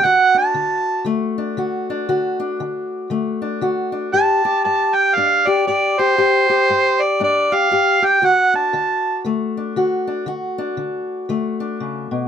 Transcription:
Already playing: steel-string acoustic guitar D4
0.04 steel-string acoustic guitar D3 F#4, harmonica F#5
0.34 steel-string acoustic guitar D4, harmonica A5
0.54 steel-string acoustic guitar D3
1.05 steel-string acoustic guitar D3 A3
1.38 steel-string acoustic guitar D4
1.57 steel-string acoustic guitar D3 F#4
1.90 steel-string acoustic guitar D4
2.09 steel-string acoustic guitar D3 F#4
2.40 steel-string acoustic guitar D4
2.60 steel-string acoustic guitar D3
3.10 steel-string acoustic guitar D3 A3
3.42 steel-string acoustic guitar D4
3.61 steel-string acoustic guitar D3 F#4
3.92 steel-string acoustic guitar D4
4.13 steel-string acoustic guitar G2 G4, harmonica A5
4.45 steel-string acoustic guitar G4
4.65 steel-string acoustic guitar G2, harmonica A5
4.95 harmonica G5
5.15 steel-string acoustic guitar G2 D4, harmonica F5
5.47 steel-string acoustic guitar G4, harmonica D5
5.67 steel-string acoustic guitar G2 G4, harmonica D5
5.99 steel-string acoustic guitar G4, harmonica C5
6.18 steel-string acoustic guitar G2 G4
6.50 steel-string acoustic guitar G4
6.70 steel-string acoustic guitar G2
7.02 harmonica D5
7.20 steel-string acoustic guitar G2 D4, harmonica D5
7.52 steel-string acoustic guitar G4, harmonica F5
7.71 steel-string acoustic guitar G2 G4
8.02 steel-string acoustic guitar G4, harmonica G5
8.22 steel-string acoustic guitar D3 F#4, harmonica F#5
8.54 steel-string acoustic guitar D4, harmonica A5
8.73 steel-string acoustic guitar D3
9.25 steel-string acoustic guitar D3 A3
9.57 steel-string acoustic guitar D4
9.76 steel-string acoustic guitar D3 F#4
10.07 steel-string acoustic guitar D4
10.26 steel-string acoustic guitar D3 F#4
10.58 steel-string acoustic guitar D4
10.77 steel-string acoustic guitar D3
11.29 steel-string acoustic guitar D3 A3
11.60 steel-string acoustic guitar D4
11.80 steel-string acoustic guitar C#3
12.11 steel-string acoustic guitar B2

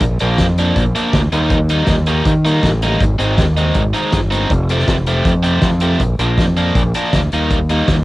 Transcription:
0.01 fingered electric bass A#1, kick
0.19 fingered electric bass A#1, overdriven electric guitar A#2 F3 A#3 D4, closed hi-hat
0.38 fingered electric bass F2, kick, snare, closed hi-hat
0.57 overdriven electric guitar A#2 F3 A#3 D4, closed hi-hat
0.76 fingered electric bass A#1, kick, closed hi-hat
0.95 overdriven electric guitar A#2 F3 A#3 D4, closed hi-hat
1.13 fingered electric bass D2, kick, snare, closed hi-hat
1.32 fingered electric bass D#2, overdriven electric guitar D#3 G3 A#3 D#4, closed hi-hat
1.50 kick, closed hi-hat
1.69 overdriven electric guitar D#3 G3 A#3 D#4, closed hi-hat
1.86 fingered electric bass D#2, kick, snare, closed hi-hat
2.06 overdriven electric guitar D#3 G3 A#3 D#4, closed hi-hat
2.25 fingered electric bass D#3, kick, closed hi-hat
2.45 overdriven electric guitar D#3 G3 A#3 D#4, closed hi-hat
2.63 fingered electric bass A1, kick, snare, closed hi-hat
2.82 overdriven electric guitar D#3 G3 A#3 D#4, closed hi-hat
3.00 fingered electric bass G#1, kick, closed hi-hat
3.18 fingered electric bass G#1, overdriven electric guitar D#3 G#3 C4 D#4, closed hi-hat
3.38 fingered electric bass D#2, kick, snare, closed hi-hat
3.57 overdriven electric guitar D#3 G#3 C4 D#4, closed hi-hat
3.74 fingered electric bass G#1, kick, closed hi-hat
3.94 overdriven electric guitar D#3 G#3 C4 D#4, closed hi-hat
4.12 fingered electric bass G1, kick, snare, closed hi-hat
4.31 overdriven electric guitar D#3 G#3 C4 D#4, closed hi-hat
4.50 fingered electric bass F1, kick, closed hi-hat
4.69 overdriven electric guitar C3 F3 A3 C4, closed hi-hat
4.79 snare
4.88 fingered electric bass F1, kick, snare, closed hi-hat
5.06 overdriven electric guitar C3 F3 A3 C4, closed hi-hat
5.25 fingered electric bass F2, kick, closed hi-hat
5.43 overdriven electric guitar C3 F3 A3 C4, closed hi-hat
5.61 fingered electric bass F2, kick, snare, closed hi-hat
5.80 overdriven electric guitar C3 F3 A3 C4, closed hi-hat
6.00 fingered electric bass A#1, kick, closed hi-hat
6.19 fingered electric bass A#1, overdriven electric guitar A#2 F3 A#3 D4, closed hi-hat
6.38 fingered electric bass F2, kick, snare, closed hi-hat
6.57 overdriven electric guitar A#2 F3 A#3 D4, closed hi-hat
6.75 fingered electric bass A#1, kick, closed hi-hat
6.94 overdriven electric guitar A#2 F3 A#3 D4, closed hi-hat
7.13 fingered electric bass D2, kick, snare, closed hi-hat
7.32 fingered electric bass D#2, overdriven electric guitar D#3 G3 A#3 D#4, closed hi-hat
7.50 kick, closed hi-hat
7.69 overdriven electric guitar D#3 G3 A#3 D#4, closed hi-hat
7.88 fingered electric bass D#2, kick, snare, closed hi-hat

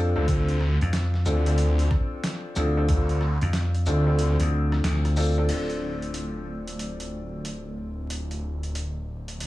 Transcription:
Already playing: slap bass F2, grand piano C4 D4 F4 A4
0.16 detuned saw bass D2, grand piano C4 D4 F4 A4
0.27 detuned saw bass D2, grand piano C4 D4 F4 A4, kick, closed hi-hat
0.49 closed hi-hat
0.60 cross-stick
0.81 slap bass F2, closed hi-hat
0.93 snare, closed hi-hat
1.14 snare
1.25 detuned saw bass D2, grand piano C4 D4 F4 A4, shaker
1.46 grand piano C4 D4 F4 A4, closed hi-hat
1.58 closed hi-hat
1.79 closed hi-hat
1.91 kick, cross-stick
2.24 snare, closed hi-hat
2.56 slap bass D2, grand piano C4 D4 F4 A4, shaker
2.77 grand piano C4 D4 F4 A4
2.88 detuned saw bass D2, grand piano C4 D4 F4 A4, kick, closed hi-hat
3.09 closed hi-hat
3.21 cross-stick
3.41 slap bass F2, closed hi-hat
3.53 snare, closed hi-hat
3.75 closed hi-hat
3.86 detuned saw bass D2, grand piano C4 D4 F4 A4, shaker
4.07 grand piano C4 D4 F4 A4
4.19 closed hi-hat
4.40 slap bass D2, closed hi-hat
4.72 cross-stick, snare
4.84 slap bass D2, snare, closed hi-hat
5.05 cross-stick, closed hi-hat
5.16 grand piano C4 D4 F4 A4, shaker
5.20 shaker
5.22 shaker
5.25 shaker
5.31 shaker
5.34 grand piano C4 D4 F4 A4, shaker
5.49 detuned saw bass D1, grand piano C4 D4 F4 A4, closed hi-hat, crash
5.70 closed hi-hat
6.02 closed hi-hat
6.14 closed hi-hat
6.67 closed hi-hat
6.79 closed hi-hat
7.00 closed hi-hat
7.45 closed hi-hat
8.10 closed hi-hat
8.31 closed hi-hat
8.63 closed hi-hat
8.75 closed hi-hat
9.28 closed hi-hat
9.40 closed hi-hat

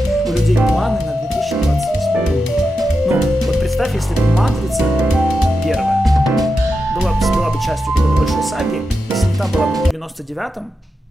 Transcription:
0.04 upright bass G1, vibraphone D5, ride
0.25 vibraphone B4, snare
0.36 upright bass A1, hi-hat pedal, ride
0.55 grand piano E3 A3 D4 G4 C5, vibraphone G5, ride
0.67 upright bass B1, ride
0.72 vibraphone E5
0.98 upright bass C2, ride
1.23 vibraphone F5
1.30 upright bass E2, hi-hat pedal, ride
1.35 vibraphone E5
1.51 grand piano E3 A3 D4 G4 C5, ride
1.62 upright bass D2, hi-hat pedal, ride
1.67 vibraphone F5
1.82 muted upright bass stroke, ride
1.87 vibraphone D#5
1.94 upright bass G2, ride
1.98 vibraphone E5
2.14 grand piano F3 B3 E4 A4 D5, vibraphone G4
2.26 upright bass E2, ride
2.30 vibraphone B4
2.46 vibraphone D5, ride
2.57 upright bass F2, hi-hat pedal
2.62 vibraphone E5
2.78 vibraphone D5, snare, ride
2.89 upright bass E2, ride
2.93 vibraphone C5
3.09 grand piano D3 G3 C4 F4 B4, muted upright bass stroke
3.21 upright bass C2, hi-hat pedal, ride
3.41 snare, ride
3.53 upright bass F1, hi-hat pedal, ride
3.73 ride
3.85 upright bass G1, ride
4.16 upright bass A1, grand piano E3 A3 D4 G4 C5, hi-hat pedal, ride
4.37 ride
4.47 upright bass B1, ride
4.69 vibraphone E5
4.79 upright bass C2, grand piano D#3 G#3 C#4 F#4 B4, ride
4.99 grand piano E3 A3 D4 G4 C5, ride
5.10 upright bass E2, vibraphone G5, hi-hat pedal, ride
5.30 ride
5.42 upright bass F2, vibraphone E5, hi-hat pedal, ride
5.62 ride
5.73 upright bass G2, vibraphone G5, ride
6.05 upright bass D2, snare
6.16 mid tom
6.26 grand piano E3 A3 D4 G4 C5, vibraphone E5, mid tom
6.37 upright bass E2, snare, hi-hat pedal
6.57 kick, crash
6.68 upright bass C2, vibraphone A5
6.88 muted upright bass stroke
7.00 upright bass G1, hi-hat pedal, ride
7.21 grand piano G3 C4 F4 A#4 E5, vibraphone C6, ride
7.32 upright bass A1, hi-hat pedal, ride
7.53 vibraphone A5, ride
7.64 upright bass C2, ride
7.87 vibraphone C6
7.96 upright bass D2, grand piano D#3 G#3 C#4 F#4 B4, hi-hat pedal, ride
8.16 grand piano E3 A3 D4 G4 C5, kick, ride
8.27 upright bass E2, vibraphone A5, hi-hat pedal, ride
8.48 ride
8.58 upright bass F2, grand piano E3 A3 D4 G4 C5, ride
8.90 upright bass A2, hi-hat pedal, ride
9.10 grand piano G3 C4 F4 A#4 E5, ride
9.22 upright bass G2, hi-hat pedal
9.33 snare
9.42 snare, ride
9.53 upright bass F2, grand piano E3 A3 D4 G4 C5, ride
9.58 vibraphone A5
9.73 vibraphone C5, snare
9.85 upright bass E2, ride

